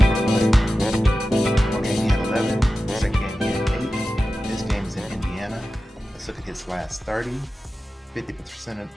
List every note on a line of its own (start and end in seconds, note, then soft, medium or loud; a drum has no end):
0.00 0.11 A1 medium
0.00 1.28 C3 medium
0.00 1.28 G3 medium
0.00 1.28 A3 medium
0.00 0.47 C4 loud
0.00 1.29 E4 medium
0.00 0.47 G4 loud
0.00 1.29 B4 medium
0.00 0.48 B4 loud
0.00 kick loud
0.00 closed hi-hat medium
0.15 closed hi-hat medium
0.27 0.37 A2 loud
0.27 open hi-hat loud
0.41 0.50 A2 loud
0.41 closed hi-hat medium
0.53 0.81 A1 medium
0.53 kick loud
0.53 clap loud
0.53 closed hi-hat medium
0.67 closed hi-hat medium
0.79 0.90 A2 medium
0.79 open hi-hat loud
0.93 1.02 A2 medium
0.93 muted clean electric guitar stroke medium
0.93 closed hi-hat medium
1.05 1.16 A1 medium
1.05 1.25 C4 medium
1.05 1.25 G4 medium
1.05 1.26 B4 medium
1.05 kick loud
1.05 closed hi-hat medium
1.20 closed hi-hat medium
1.31 1.42 A2 medium
1.31 2.06 C3 medium
1.31 2.06 G3 medium
1.31 2.07 A3 medium
1.31 2.07 E4 loud
1.31 2.07 B4 medium
1.31 open hi-hat loud
1.45 1.54 A2 medium
1.45 1.77 C4 medium
1.45 1.78 G4 medium
1.45 1.78 B4 medium
1.45 closed hi-hat soft
1.57 1.68 A1 medium
1.57 kick loud
1.57 clap loud
1.57 closed hi-hat medium
1.72 closed hi-hat medium
1.83 1.94 A2 medium
1.83 open hi-hat loud
1.98 2.07 A2 medium
1.98 closed hi-hat medium
2.09 2.20 A1 loud
2.09 3.37 C3 medium
2.09 3.37 G3 medium
2.09 3.37 A3 medium
2.09 2.56 C4 loud
2.09 3.38 E4 medium
2.09 2.56 G4 loud
2.09 2.56 B4 loud
2.09 3.38 B4 medium
2.09 kick loud
2.09 closed hi-hat medium
2.24 closed hi-hat medium
2.35 2.46 A2 medium
2.35 open hi-hat loud
2.49 2.59 A2 loud
2.49 closed hi-hat soft
2.62 2.89 A1 loud
2.62 kick loud
2.62 clap loud
2.62 closed hi-hat medium
2.76 closed hi-hat medium
2.88 2.98 A2 medium
2.88 open hi-hat loud
3.01 3.11 A2 medium
3.01 muted clean electric guitar stroke medium
3.01 kick medium
3.01 closed hi-hat soft
3.14 3.24 A1 medium
3.14 3.34 C4 medium
3.14 3.34 G4 medium
3.14 3.34 D5 medium
3.14 kick loud
3.14 closed hi-hat medium
3.29 closed hi-hat soft
3.39 3.50 A2 medium
3.39 4.15 C3 medium
3.39 4.15 G3 medium
3.39 4.15 A3 medium
3.39 4.16 E4 loud
3.39 4.16 B4 medium
3.39 3.65 G5 medium
3.39 open hi-hat medium
3.54 3.63 A2 medium
3.54 3.86 C4 medium
3.54 3.86 G4 medium
3.54 3.87 B4 medium
3.54 closed hi-hat soft
3.67 3.77 A1 medium
3.67 3.91 E5 medium
3.67 kick loud
3.67 clap loud
3.67 closed hi-hat medium
3.81 closed hi-hat medium
3.93 4.03 A2 medium
3.93 4.17 C5 medium
3.93 open hi-hat loud
4.07 4.16 A2 medium
4.07 closed hi-hat medium
4.18 4.29 A1 medium
4.18 5.45 C3 medium
4.18 5.46 G3 medium
4.18 5.46 A3 medium
4.18 4.64 C4 loud
4.18 5.46 E4 medium
4.18 4.64 G4 loud
4.18 4.65 B4 loud
4.18 kick loud
4.18 closed hi-hat medium
4.33 closed hi-hat soft
4.44 4.55 A2 loud
4.44 open hi-hat loud
4.58 4.68 A2 medium
4.58 closed hi-hat soft
4.70 4.98 A1 medium
4.70 kick loud
4.70 clap loud
4.70 closed hi-hat medium
4.85 closed hi-hat soft
4.97 5.07 A2 medium
4.97 open hi-hat medium
5.10 5.20 A2 medium
5.10 muted clean electric guitar stroke medium
5.10 closed hi-hat medium
5.22 5.33 A1 medium
5.22 5.43 C4 medium
5.22 5.43 G4 medium
5.22 5.43 B4 medium
5.22 kick loud
5.22 closed hi-hat medium
5.37 closed hi-hat soft
5.48 5.59 A2 medium
5.48 6.24 C3 medium
5.48 6.24 G3 medium
5.48 6.24 A3 medium
5.48 6.25 E4 loud
5.48 open hi-hat loud
5.62 5.72 A2 medium
5.62 5.95 C4 medium
5.62 5.95 G4 medium
5.62 5.95 B4 medium
5.62 closed hi-hat soft
5.74 kick loud
5.74 clap loud
5.74 closed hi-hat medium
5.89 closed hi-hat soft
6.00 6.12 A2 medium
6.00 open hi-hat loud
6.15 6.24 A2 medium
6.15 closed hi-hat soft
6.26 6.37 A1 medium
6.26 7.54 C3 medium
6.26 7.54 G3 medium
6.26 7.55 A3 medium
6.26 6.73 C4 loud
6.26 7.55 E4 medium
6.26 6.73 G4 loud
6.26 7.55 B4 medium
6.26 6.73 D5 loud
6.26 kick loud
6.26 closed hi-hat medium
6.42 closed hi-hat soft
6.53 6.64 A2 medium
6.53 open hi-hat medium
6.67 6.76 A2 medium
6.67 closed hi-hat medium
6.79 7.07 A1 medium
6.79 kick loud
6.79 clap loud
6.79 closed hi-hat medium
6.93 closed hi-hat medium
7.05 7.16 A2 medium
7.05 open hi-hat loud
7.19 7.28 A2 medium
7.19 muted clean electric guitar stroke medium
7.19 kick medium
7.19 closed hi-hat soft
7.31 7.42 A1 medium
7.31 7.51 C4 medium
7.31 7.51 G4 medium
7.31 7.52 A4 medium
7.31 kick loud
7.31 closed hi-hat medium
7.46 closed hi-hat medium
7.56 7.68 A2 medium
7.56 8.32 C3 medium
7.56 8.32 G3 medium
7.56 8.33 A3 medium
7.56 8.33 E4 medium
7.56 8.33 B4 medium
7.56 open hi-hat loud
7.71 7.80 A2 medium
7.71 8.03 C4 medium
7.71 8.03 G4 medium
7.71 8.04 D5 medium
7.71 closed hi-hat soft
7.83 7.94 A1 medium
7.83 kick loud
7.83 clap loud
7.83 closed hi-hat medium
7.98 closed hi-hat medium
8.09 8.20 A2 medium
8.09 open hi-hat loud
8.23 8.33 A2 medium
8.23 closed hi-hat soft